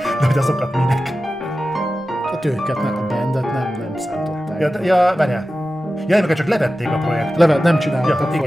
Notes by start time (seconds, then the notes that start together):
0.05 A#2 D5 D6
0.23 C5 C6
0.41 G#3 A#3 F4 D5 D6
0.74 F2 A#4 A#5
0.91 G#4 G#5
1.06 G#3 A#3 F4 F5
1.23 G4 G5
1.40 D#2
1.58 A#4 A#5
1.75 G3 A#3 D#4 C5 C6
2.08 A#2 A#4 A#5
2.24 D#5 D#6
2.42 G3 A#3 D#4
2.58 D5 D6
2.76 G#2 C5 C6
2.93 C5 C6
3.10 G#3 C4 D#4 A#4 A#5
3.43 A#2 G#4 G#5
3.61 G4 G5
3.78 F3 A#3 D4
3.95 F4 F5
4.12 D#3 D#4 D#5
4.46 G3 A#3 D#4
4.81 A#2
5.15 G3 A#3 D#4
5.48 D#3
5.83 G3 A#3 D#4
6.18 A#2
6.51 G3 A#3 D#4
6.85 D#2 D#3
7.03 F4 F5
7.20 G3 A#3 D#4 G4 G5
7.37 D#4 D#5
7.53 A#1 A#2
7.71 D#5 D#6
7.87 G3 A#3 D#4
8.04 D5 D6
8.21 D#2 D#3